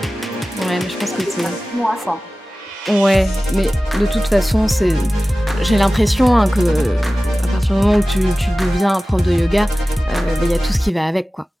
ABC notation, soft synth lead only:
X:1
M:4/4
L:1/16
Q:1/4=154
K:Eb
V:1 name="Soft synth lead"
z16 | z16 | e2 z4 e2 z e2 z4 z | c2 z4 c2 z c2 z4 z |
d2 z4 d2 z d2 z4 z | e2 z4 f2 z g2 z4 z | e2 z4 e2 z e2 z4 z |]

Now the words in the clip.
Ouais, mais je pense que c'est. Moi, Ouais, mais de toute façon, c'est j'ai l'impression, hein, que, à partir du moment où tu tu deviens prof de yoga, euh, bah, il y a tout ce qui va avec, quoi.